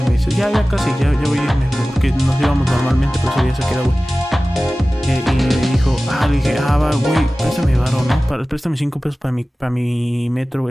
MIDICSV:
0, 0, Header, 1, 7, 480
1, 0, Start_track
1, 0, Key_signature, -5, "minor"
1, 0, Tempo, 472441
1, 71, Time_signature, 4, 2, 24, 8
1, 8442, End_track
2, 0, Start_track
2, 0, Title_t, "Violin section"
2, 0, Program_c, 0, 48
2, 0, Note_on_c, 0, 61, 80
2, 0, Note_on_c, 0, 80, 89
2, 73, Note_on_c, 0, 70, 74
2, 1953, Note_off_c, 0, 61, 0
2, 1973, Note_off_c, 0, 70, 0
2, 1991, Note_on_c, 0, 75, 72
2, 1992, Note_on_c, 0, 65, 80
2, 3892, Note_off_c, 0, 75, 0
2, 3917, Note_on_c, 0, 77, 73
2, 5793, Note_off_c, 0, 65, 0
2, 5815, Note_off_c, 0, 77, 0
2, 5828, Note_on_c, 0, 72, 73
2, 5829, Note_on_c, 0, 61, 80
2, 8442, Note_off_c, 0, 61, 0
2, 8442, Note_off_c, 0, 72, 0
2, 8442, Note_off_c, 0, 80, 0
2, 8442, End_track
3, 0, Start_track
3, 0, Title_t, "Analog polysynth"
3, 0, Program_c, 1, 90
3, 7155, Note_on_c, 1, 70, 94
3, 7349, Note_off_c, 1, 70, 0
3, 8442, End_track
4, 0, Start_track
4, 0, Title_t, "Tine electric piano"
4, 0, Program_c, 2, 4
4, 786, Note_on_c, 2, 56, 92
4, 790, Note_on_c, 2, 60, 84
4, 792, Note_on_c, 2, 61, 86
4, 794, Note_on_c, 2, 65, 103
4, 958, Note_off_c, 2, 56, 0
4, 960, Note_off_c, 2, 60, 0
4, 961, Note_off_c, 2, 61, 0
4, 962, Note_off_c, 2, 65, 0
4, 1152, Note_on_c, 2, 56, 87
4, 1155, Note_on_c, 2, 60, 80
4, 1158, Note_on_c, 2, 61, 80
4, 1161, Note_on_c, 2, 65, 96
4, 1253, Note_off_c, 2, 56, 0
4, 1255, Note_off_c, 2, 60, 0
4, 1257, Note_off_c, 2, 61, 0
4, 1258, Note_off_c, 2, 65, 0
4, 1394, Note_on_c, 2, 56, 88
4, 1397, Note_on_c, 2, 60, 80
4, 1400, Note_on_c, 2, 61, 82
4, 1402, Note_on_c, 2, 65, 99
4, 1494, Note_off_c, 2, 56, 0
4, 1496, Note_off_c, 2, 60, 0
4, 1497, Note_off_c, 2, 61, 0
4, 1498, Note_off_c, 2, 65, 0
4, 1750, Note_on_c, 2, 56, 85
4, 1752, Note_on_c, 2, 60, 77
4, 1755, Note_on_c, 2, 61, 79
4, 1758, Note_on_c, 2, 65, 91
4, 1859, Note_off_c, 2, 56, 0
4, 1860, Note_off_c, 2, 60, 0
4, 1862, Note_off_c, 2, 61, 0
4, 1863, Note_off_c, 2, 65, 0
4, 2708, Note_on_c, 2, 56, 94
4, 2711, Note_on_c, 2, 60, 83
4, 2713, Note_on_c, 2, 63, 85
4, 2717, Note_on_c, 2, 65, 102
4, 2879, Note_off_c, 2, 56, 0
4, 2881, Note_off_c, 2, 60, 0
4, 2882, Note_off_c, 2, 63, 0
4, 2883, Note_off_c, 2, 65, 0
4, 3075, Note_on_c, 2, 56, 87
4, 3078, Note_on_c, 2, 60, 81
4, 3080, Note_on_c, 2, 63, 78
4, 3082, Note_on_c, 2, 65, 99
4, 3175, Note_off_c, 2, 56, 0
4, 3176, Note_off_c, 2, 60, 0
4, 3177, Note_off_c, 2, 63, 0
4, 3178, Note_off_c, 2, 65, 0
4, 3315, Note_on_c, 2, 56, 91
4, 3319, Note_on_c, 2, 60, 84
4, 3321, Note_on_c, 2, 63, 84
4, 3322, Note_on_c, 2, 65, 100
4, 3415, Note_off_c, 2, 56, 0
4, 3417, Note_off_c, 2, 60, 0
4, 3418, Note_off_c, 2, 63, 0
4, 3419, Note_off_c, 2, 65, 0
4, 3669, Note_on_c, 2, 56, 82
4, 3671, Note_on_c, 2, 60, 77
4, 3674, Note_on_c, 2, 63, 76
4, 3676, Note_on_c, 2, 65, 93
4, 3779, Note_off_c, 2, 56, 0
4, 3780, Note_off_c, 2, 60, 0
4, 3781, Note_off_c, 2, 63, 0
4, 3782, Note_off_c, 2, 65, 0
4, 4627, Note_on_c, 2, 56, 93
4, 4630, Note_on_c, 2, 60, 88
4, 4631, Note_on_c, 2, 63, 85
4, 4634, Note_on_c, 2, 65, 105
4, 4798, Note_off_c, 2, 56, 0
4, 4800, Note_off_c, 2, 60, 0
4, 4801, Note_off_c, 2, 63, 0
4, 4802, Note_off_c, 2, 65, 0
4, 4994, Note_on_c, 2, 56, 88
4, 4997, Note_on_c, 2, 60, 78
4, 5001, Note_on_c, 2, 63, 79
4, 5003, Note_on_c, 2, 65, 96
4, 5095, Note_off_c, 2, 56, 0
4, 5096, Note_off_c, 2, 60, 0
4, 5098, Note_off_c, 2, 63, 0
4, 5099, Note_off_c, 2, 65, 0
4, 5346, Note_on_c, 2, 56, 86
4, 5349, Note_on_c, 2, 60, 79
4, 5352, Note_on_c, 2, 63, 77
4, 5354, Note_on_c, 2, 65, 93
4, 5455, Note_off_c, 2, 56, 0
4, 5457, Note_off_c, 2, 60, 0
4, 5459, Note_off_c, 2, 63, 0
4, 5459, Note_off_c, 2, 65, 0
4, 5473, Note_on_c, 2, 56, 81
4, 5476, Note_on_c, 2, 60, 73
4, 5479, Note_on_c, 2, 63, 74
4, 5480, Note_on_c, 2, 70, 90
4, 5637, Note_off_c, 2, 56, 0
4, 5639, Note_off_c, 2, 60, 0
4, 5640, Note_off_c, 2, 63, 0
4, 5641, Note_off_c, 2, 70, 0
4, 6547, Note_on_c, 2, 56, 93
4, 6550, Note_on_c, 2, 60, 86
4, 6552, Note_on_c, 2, 61, 85
4, 6555, Note_on_c, 2, 65, 104
4, 6719, Note_off_c, 2, 56, 0
4, 6720, Note_off_c, 2, 60, 0
4, 6721, Note_off_c, 2, 61, 0
4, 6723, Note_off_c, 2, 65, 0
4, 6912, Note_on_c, 2, 56, 85
4, 6915, Note_on_c, 2, 60, 80
4, 6918, Note_on_c, 2, 61, 78
4, 6921, Note_on_c, 2, 65, 94
4, 7013, Note_off_c, 2, 56, 0
4, 7015, Note_off_c, 2, 60, 0
4, 7016, Note_off_c, 2, 61, 0
4, 7018, Note_off_c, 2, 65, 0
4, 7154, Note_on_c, 2, 56, 90
4, 7156, Note_on_c, 2, 60, 82
4, 7159, Note_on_c, 2, 61, 82
4, 7161, Note_on_c, 2, 65, 98
4, 7254, Note_off_c, 2, 56, 0
4, 7255, Note_off_c, 2, 60, 0
4, 7257, Note_off_c, 2, 61, 0
4, 7258, Note_off_c, 2, 65, 0
4, 7508, Note_on_c, 2, 56, 82
4, 7510, Note_on_c, 2, 60, 77
4, 7512, Note_on_c, 2, 61, 75
4, 7515, Note_on_c, 2, 65, 95
4, 7618, Note_off_c, 2, 56, 0
4, 7619, Note_off_c, 2, 60, 0
4, 7620, Note_off_c, 2, 61, 0
4, 7622, Note_off_c, 2, 65, 0
4, 8442, End_track
5, 0, Start_track
5, 0, Title_t, "Fingered electric bass"
5, 0, Program_c, 3, 33
5, 72, Note_on_c, 3, 34, 105
5, 240, Note_off_c, 3, 34, 0
5, 310, Note_on_c, 3, 46, 94
5, 397, Note_off_c, 3, 46, 0
5, 552, Note_on_c, 3, 34, 96
5, 789, Note_on_c, 3, 46, 82
5, 805, Note_off_c, 3, 34, 0
5, 877, Note_off_c, 3, 46, 0
5, 1031, Note_on_c, 3, 34, 91
5, 1117, Note_off_c, 3, 34, 0
5, 1271, Note_on_c, 3, 46, 96
5, 1357, Note_off_c, 3, 46, 0
5, 1510, Note_on_c, 3, 34, 86
5, 1597, Note_off_c, 3, 34, 0
5, 1751, Note_on_c, 3, 46, 81
5, 1837, Note_off_c, 3, 46, 0
5, 1992, Note_on_c, 3, 41, 102
5, 2160, Note_off_c, 3, 41, 0
5, 2232, Note_on_c, 3, 29, 96
5, 2318, Note_off_c, 3, 29, 0
5, 2471, Note_on_c, 3, 41, 97
5, 2710, Note_on_c, 3, 29, 82
5, 2726, Note_off_c, 3, 41, 0
5, 2797, Note_off_c, 3, 29, 0
5, 2951, Note_on_c, 3, 41, 92
5, 3037, Note_off_c, 3, 41, 0
5, 3189, Note_on_c, 3, 29, 94
5, 3276, Note_off_c, 3, 29, 0
5, 3432, Note_on_c, 3, 41, 84
5, 3518, Note_off_c, 3, 41, 0
5, 3671, Note_on_c, 3, 29, 79
5, 3757, Note_off_c, 3, 29, 0
5, 3910, Note_on_c, 3, 41, 102
5, 4079, Note_off_c, 3, 41, 0
5, 4149, Note_on_c, 3, 29, 94
5, 4236, Note_off_c, 3, 29, 0
5, 4392, Note_on_c, 3, 41, 95
5, 4630, Note_on_c, 3, 29, 83
5, 4645, Note_off_c, 3, 41, 0
5, 4717, Note_off_c, 3, 29, 0
5, 4872, Note_on_c, 3, 41, 91
5, 4958, Note_off_c, 3, 41, 0
5, 5109, Note_on_c, 3, 29, 94
5, 5197, Note_off_c, 3, 29, 0
5, 5351, Note_on_c, 3, 41, 82
5, 5437, Note_off_c, 3, 41, 0
5, 5592, Note_on_c, 3, 29, 79
5, 5678, Note_off_c, 3, 29, 0
5, 5831, Note_on_c, 3, 34, 103
5, 6000, Note_off_c, 3, 34, 0
5, 6070, Note_on_c, 3, 46, 94
5, 6157, Note_off_c, 3, 46, 0
5, 6311, Note_on_c, 3, 34, 98
5, 6552, Note_on_c, 3, 46, 80
5, 6567, Note_off_c, 3, 34, 0
5, 6638, Note_off_c, 3, 46, 0
5, 6791, Note_on_c, 3, 34, 88
5, 6878, Note_off_c, 3, 34, 0
5, 7029, Note_on_c, 3, 46, 94
5, 7117, Note_off_c, 3, 46, 0
5, 7271, Note_on_c, 3, 34, 85
5, 7358, Note_off_c, 3, 34, 0
5, 7511, Note_on_c, 3, 46, 80
5, 7597, Note_off_c, 3, 46, 0
5, 7752, Note_on_c, 3, 34, 103
5, 7920, Note_off_c, 3, 34, 0
5, 7991, Note_on_c, 3, 46, 93
5, 8078, Note_off_c, 3, 46, 0
5, 8230, Note_on_c, 3, 34, 95
5, 8442, Note_off_c, 3, 34, 0
5, 8442, End_track
6, 0, Start_track
6, 0, Title_t, "Muted fingered electric bass strokes"
6, 436, Note_on_c, 9, 29, 46
6, 538, Note_off_c, 9, 29, 0
6, 1397, Note_on_c, 9, 29, 45
6, 1498, Note_off_c, 9, 29, 0
6, 2358, Note_on_c, 9, 29, 45
6, 2459, Note_off_c, 9, 29, 0
6, 3316, Note_on_c, 9, 29, 44
6, 3418, Note_off_c, 9, 29, 0
6, 4276, Note_on_c, 9, 29, 45
6, 4378, Note_off_c, 9, 29, 0
6, 5238, Note_on_c, 9, 29, 44
6, 5339, Note_off_c, 9, 29, 0
6, 6197, Note_on_c, 9, 29, 46
6, 6299, Note_off_c, 9, 29, 0
6, 7156, Note_on_c, 9, 29, 44
6, 7258, Note_off_c, 9, 29, 0
6, 8116, Note_on_c, 9, 29, 46
6, 8218, Note_off_c, 9, 29, 0
6, 8442, End_track
7, 0, Start_track
7, 0, Title_t, "Drums"
7, 70, Note_on_c, 9, 42, 52
7, 72, Note_on_c, 9, 36, 120
7, 172, Note_off_c, 9, 42, 0
7, 173, Note_off_c, 9, 36, 0
7, 196, Note_on_c, 9, 42, 26
7, 298, Note_off_c, 9, 42, 0
7, 311, Note_on_c, 9, 46, 104
7, 311, Note_on_c, 9, 51, 84
7, 413, Note_off_c, 9, 46, 0
7, 413, Note_off_c, 9, 51, 0
7, 436, Note_on_c, 9, 42, 52
7, 538, Note_off_c, 9, 42, 0
7, 551, Note_on_c, 9, 36, 106
7, 552, Note_on_c, 9, 42, 53
7, 554, Note_on_c, 9, 39, 115
7, 653, Note_off_c, 9, 36, 0
7, 654, Note_off_c, 9, 42, 0
7, 656, Note_off_c, 9, 39, 0
7, 677, Note_on_c, 9, 42, 26
7, 779, Note_off_c, 9, 42, 0
7, 791, Note_on_c, 9, 46, 101
7, 791, Note_on_c, 9, 51, 80
7, 893, Note_off_c, 9, 46, 0
7, 893, Note_off_c, 9, 51, 0
7, 916, Note_on_c, 9, 42, 52
7, 1017, Note_off_c, 9, 42, 0
7, 1031, Note_on_c, 9, 42, 52
7, 1032, Note_on_c, 9, 36, 118
7, 1133, Note_off_c, 9, 36, 0
7, 1133, Note_off_c, 9, 42, 0
7, 1157, Note_on_c, 9, 42, 26
7, 1259, Note_off_c, 9, 42, 0
7, 1272, Note_on_c, 9, 46, 103
7, 1272, Note_on_c, 9, 51, 84
7, 1374, Note_off_c, 9, 46, 0
7, 1374, Note_off_c, 9, 51, 0
7, 1397, Note_on_c, 9, 42, 52
7, 1499, Note_off_c, 9, 42, 0
7, 1511, Note_on_c, 9, 42, 53
7, 1512, Note_on_c, 9, 36, 105
7, 1513, Note_on_c, 9, 39, 111
7, 1612, Note_off_c, 9, 42, 0
7, 1613, Note_off_c, 9, 36, 0
7, 1614, Note_off_c, 9, 39, 0
7, 1638, Note_on_c, 9, 42, 26
7, 1739, Note_off_c, 9, 42, 0
7, 1750, Note_on_c, 9, 46, 106
7, 1750, Note_on_c, 9, 51, 84
7, 1852, Note_off_c, 9, 46, 0
7, 1852, Note_off_c, 9, 51, 0
7, 1876, Note_on_c, 9, 42, 54
7, 1978, Note_off_c, 9, 42, 0
7, 1991, Note_on_c, 9, 42, 56
7, 1992, Note_on_c, 9, 36, 118
7, 2092, Note_off_c, 9, 42, 0
7, 2093, Note_off_c, 9, 36, 0
7, 2118, Note_on_c, 9, 42, 28
7, 2219, Note_off_c, 9, 42, 0
7, 2230, Note_on_c, 9, 46, 102
7, 2230, Note_on_c, 9, 51, 85
7, 2332, Note_off_c, 9, 46, 0
7, 2332, Note_off_c, 9, 51, 0
7, 2356, Note_on_c, 9, 42, 56
7, 2458, Note_off_c, 9, 42, 0
7, 2469, Note_on_c, 9, 42, 54
7, 2471, Note_on_c, 9, 36, 103
7, 2472, Note_on_c, 9, 39, 118
7, 2571, Note_off_c, 9, 42, 0
7, 2573, Note_off_c, 9, 36, 0
7, 2573, Note_off_c, 9, 39, 0
7, 2597, Note_on_c, 9, 42, 27
7, 2699, Note_off_c, 9, 42, 0
7, 2712, Note_on_c, 9, 46, 100
7, 2712, Note_on_c, 9, 51, 84
7, 2813, Note_off_c, 9, 46, 0
7, 2813, Note_off_c, 9, 51, 0
7, 2838, Note_on_c, 9, 42, 56
7, 2939, Note_off_c, 9, 42, 0
7, 2952, Note_on_c, 9, 36, 114
7, 2953, Note_on_c, 9, 42, 52
7, 3053, Note_off_c, 9, 36, 0
7, 3055, Note_off_c, 9, 42, 0
7, 3077, Note_on_c, 9, 42, 27
7, 3179, Note_off_c, 9, 42, 0
7, 3190, Note_on_c, 9, 46, 104
7, 3190, Note_on_c, 9, 51, 85
7, 3292, Note_off_c, 9, 46, 0
7, 3292, Note_off_c, 9, 51, 0
7, 3315, Note_on_c, 9, 42, 56
7, 3417, Note_off_c, 9, 42, 0
7, 3431, Note_on_c, 9, 36, 103
7, 3431, Note_on_c, 9, 42, 55
7, 3434, Note_on_c, 9, 39, 115
7, 3533, Note_off_c, 9, 36, 0
7, 3533, Note_off_c, 9, 42, 0
7, 3535, Note_off_c, 9, 39, 0
7, 3557, Note_on_c, 9, 42, 27
7, 3659, Note_off_c, 9, 42, 0
7, 3671, Note_on_c, 9, 46, 104
7, 3671, Note_on_c, 9, 51, 88
7, 3773, Note_off_c, 9, 46, 0
7, 3773, Note_off_c, 9, 51, 0
7, 3797, Note_on_c, 9, 42, 54
7, 3898, Note_off_c, 9, 42, 0
7, 3911, Note_on_c, 9, 36, 117
7, 3912, Note_on_c, 9, 42, 56
7, 4013, Note_off_c, 9, 36, 0
7, 4013, Note_off_c, 9, 42, 0
7, 4037, Note_on_c, 9, 42, 27
7, 4139, Note_off_c, 9, 42, 0
7, 4152, Note_on_c, 9, 46, 103
7, 4152, Note_on_c, 9, 51, 81
7, 4253, Note_off_c, 9, 46, 0
7, 4253, Note_off_c, 9, 51, 0
7, 4277, Note_on_c, 9, 42, 58
7, 4379, Note_off_c, 9, 42, 0
7, 4391, Note_on_c, 9, 36, 104
7, 4391, Note_on_c, 9, 42, 57
7, 4394, Note_on_c, 9, 39, 123
7, 4493, Note_off_c, 9, 36, 0
7, 4493, Note_off_c, 9, 42, 0
7, 4495, Note_off_c, 9, 39, 0
7, 4519, Note_on_c, 9, 42, 28
7, 4620, Note_off_c, 9, 42, 0
7, 4633, Note_on_c, 9, 46, 99
7, 4633, Note_on_c, 9, 51, 80
7, 4735, Note_off_c, 9, 46, 0
7, 4735, Note_off_c, 9, 51, 0
7, 4760, Note_on_c, 9, 42, 56
7, 4862, Note_off_c, 9, 42, 0
7, 4872, Note_on_c, 9, 36, 119
7, 4872, Note_on_c, 9, 42, 55
7, 4974, Note_off_c, 9, 36, 0
7, 4974, Note_off_c, 9, 42, 0
7, 4999, Note_on_c, 9, 42, 27
7, 5101, Note_off_c, 9, 42, 0
7, 5113, Note_on_c, 9, 46, 104
7, 5113, Note_on_c, 9, 51, 83
7, 5214, Note_off_c, 9, 46, 0
7, 5214, Note_off_c, 9, 51, 0
7, 5238, Note_on_c, 9, 42, 55
7, 5339, Note_off_c, 9, 42, 0
7, 5351, Note_on_c, 9, 36, 106
7, 5351, Note_on_c, 9, 38, 62
7, 5351, Note_on_c, 9, 42, 57
7, 5354, Note_on_c, 9, 39, 123
7, 5453, Note_off_c, 9, 36, 0
7, 5453, Note_off_c, 9, 38, 0
7, 5453, Note_off_c, 9, 42, 0
7, 5455, Note_off_c, 9, 39, 0
7, 5478, Note_on_c, 9, 38, 62
7, 5478, Note_on_c, 9, 42, 28
7, 5580, Note_off_c, 9, 38, 0
7, 5580, Note_off_c, 9, 42, 0
7, 5592, Note_on_c, 9, 38, 90
7, 5592, Note_on_c, 9, 46, 104
7, 5592, Note_on_c, 9, 51, 83
7, 5694, Note_off_c, 9, 38, 0
7, 5694, Note_off_c, 9, 46, 0
7, 5694, Note_off_c, 9, 51, 0
7, 5719, Note_on_c, 9, 38, 84
7, 5719, Note_on_c, 9, 46, 59
7, 5820, Note_off_c, 9, 38, 0
7, 5820, Note_off_c, 9, 46, 0
7, 5831, Note_on_c, 9, 36, 123
7, 5834, Note_on_c, 9, 42, 55
7, 5834, Note_on_c, 9, 49, 78
7, 5841, Note_on_c, 9, 54, 70
7, 5933, Note_off_c, 9, 36, 0
7, 5935, Note_off_c, 9, 42, 0
7, 5935, Note_off_c, 9, 49, 0
7, 5943, Note_off_c, 9, 54, 0
7, 5952, Note_on_c, 9, 54, 43
7, 5953, Note_on_c, 9, 64, 104
7, 5961, Note_on_c, 9, 42, 28
7, 6054, Note_off_c, 9, 54, 0
7, 6055, Note_off_c, 9, 64, 0
7, 6062, Note_off_c, 9, 42, 0
7, 6074, Note_on_c, 9, 46, 110
7, 6074, Note_on_c, 9, 51, 81
7, 6175, Note_off_c, 9, 46, 0
7, 6175, Note_off_c, 9, 51, 0
7, 6199, Note_on_c, 9, 42, 55
7, 6200, Note_on_c, 9, 54, 90
7, 6200, Note_on_c, 9, 63, 74
7, 6203, Note_on_c, 9, 64, 83
7, 6301, Note_off_c, 9, 42, 0
7, 6302, Note_off_c, 9, 54, 0
7, 6302, Note_off_c, 9, 63, 0
7, 6304, Note_off_c, 9, 64, 0
7, 6309, Note_on_c, 9, 54, 70
7, 6312, Note_on_c, 9, 36, 109
7, 6313, Note_on_c, 9, 42, 55
7, 6315, Note_on_c, 9, 39, 127
7, 6411, Note_off_c, 9, 54, 0
7, 6413, Note_off_c, 9, 36, 0
7, 6414, Note_off_c, 9, 42, 0
7, 6416, Note_off_c, 9, 39, 0
7, 6435, Note_on_c, 9, 54, 45
7, 6438, Note_on_c, 9, 42, 28
7, 6537, Note_off_c, 9, 54, 0
7, 6539, Note_off_c, 9, 42, 0
7, 6553, Note_on_c, 9, 46, 102
7, 6553, Note_on_c, 9, 51, 77
7, 6553, Note_on_c, 9, 63, 95
7, 6654, Note_off_c, 9, 63, 0
7, 6655, Note_off_c, 9, 46, 0
7, 6655, Note_off_c, 9, 51, 0
7, 6677, Note_on_c, 9, 42, 56
7, 6678, Note_on_c, 9, 54, 79
7, 6680, Note_on_c, 9, 64, 88
7, 6779, Note_off_c, 9, 42, 0
7, 6779, Note_off_c, 9, 54, 0
7, 6782, Note_off_c, 9, 64, 0
7, 6784, Note_on_c, 9, 54, 67
7, 6791, Note_on_c, 9, 36, 126
7, 6791, Note_on_c, 9, 42, 55
7, 6886, Note_off_c, 9, 54, 0
7, 6893, Note_off_c, 9, 36, 0
7, 6893, Note_off_c, 9, 42, 0
7, 6907, Note_on_c, 9, 54, 38
7, 6916, Note_on_c, 9, 42, 28
7, 7009, Note_off_c, 9, 54, 0
7, 7018, Note_off_c, 9, 42, 0
7, 7031, Note_on_c, 9, 46, 110
7, 7031, Note_on_c, 9, 51, 81
7, 7031, Note_on_c, 9, 63, 88
7, 7133, Note_off_c, 9, 46, 0
7, 7133, Note_off_c, 9, 51, 0
7, 7133, Note_off_c, 9, 63, 0
7, 7156, Note_on_c, 9, 42, 55
7, 7158, Note_on_c, 9, 54, 82
7, 7258, Note_off_c, 9, 42, 0
7, 7259, Note_off_c, 9, 54, 0
7, 7270, Note_on_c, 9, 42, 55
7, 7270, Note_on_c, 9, 54, 73
7, 7271, Note_on_c, 9, 36, 107
7, 7272, Note_on_c, 9, 39, 125
7, 7372, Note_off_c, 9, 42, 0
7, 7372, Note_off_c, 9, 54, 0
7, 7373, Note_off_c, 9, 36, 0
7, 7374, Note_off_c, 9, 39, 0
7, 7394, Note_on_c, 9, 54, 44
7, 7397, Note_on_c, 9, 42, 28
7, 7495, Note_off_c, 9, 54, 0
7, 7498, Note_off_c, 9, 42, 0
7, 7510, Note_on_c, 9, 46, 109
7, 7510, Note_on_c, 9, 51, 82
7, 7611, Note_off_c, 9, 46, 0
7, 7611, Note_off_c, 9, 51, 0
7, 7635, Note_on_c, 9, 42, 55
7, 7640, Note_on_c, 9, 63, 86
7, 7643, Note_on_c, 9, 54, 81
7, 7736, Note_off_c, 9, 42, 0
7, 7741, Note_off_c, 9, 63, 0
7, 7744, Note_off_c, 9, 54, 0
7, 7749, Note_on_c, 9, 54, 63
7, 7750, Note_on_c, 9, 42, 53
7, 7752, Note_on_c, 9, 36, 127
7, 7851, Note_off_c, 9, 42, 0
7, 7851, Note_off_c, 9, 54, 0
7, 7853, Note_off_c, 9, 36, 0
7, 7873, Note_on_c, 9, 54, 38
7, 7875, Note_on_c, 9, 42, 27
7, 7881, Note_on_c, 9, 64, 102
7, 7974, Note_off_c, 9, 54, 0
7, 7976, Note_off_c, 9, 42, 0
7, 7983, Note_off_c, 9, 64, 0
7, 7988, Note_on_c, 9, 46, 110
7, 7988, Note_on_c, 9, 51, 75
7, 8090, Note_off_c, 9, 46, 0
7, 8090, Note_off_c, 9, 51, 0
7, 8114, Note_on_c, 9, 42, 56
7, 8118, Note_on_c, 9, 64, 95
7, 8122, Note_on_c, 9, 54, 78
7, 8126, Note_on_c, 9, 63, 74
7, 8215, Note_off_c, 9, 42, 0
7, 8220, Note_off_c, 9, 64, 0
7, 8223, Note_off_c, 9, 54, 0
7, 8228, Note_off_c, 9, 63, 0
7, 8228, Note_on_c, 9, 54, 64
7, 8230, Note_on_c, 9, 42, 54
7, 8231, Note_on_c, 9, 36, 113
7, 8233, Note_on_c, 9, 39, 127
7, 8330, Note_off_c, 9, 54, 0
7, 8332, Note_off_c, 9, 42, 0
7, 8333, Note_off_c, 9, 36, 0
7, 8334, Note_off_c, 9, 39, 0
7, 8354, Note_on_c, 9, 54, 40
7, 8355, Note_on_c, 9, 42, 27
7, 8442, Note_off_c, 9, 42, 0
7, 8442, Note_off_c, 9, 54, 0
7, 8442, End_track
0, 0, End_of_file